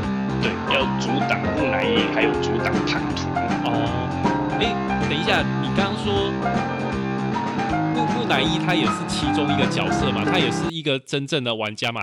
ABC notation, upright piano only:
X:1
M:4/4
L:1/8
Q:"Swing" 1/4=157
K:Cm
V:1 name="Upright piano"
z3 c' b g f e | c B G [FA]4 z | z f [^fg]4 b g | f g2 z4 z |
z f [^fg]4 b g | f a2 z3 e' z | g f =B f G [^FG]3 |]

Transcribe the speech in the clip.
对，要阻挡木乃伊，还有阻挡叛徒。哦，哎，等一下，你刚刚说。木木乃伊他也是其中一个角色嘛？他也是一个真正的玩家吗？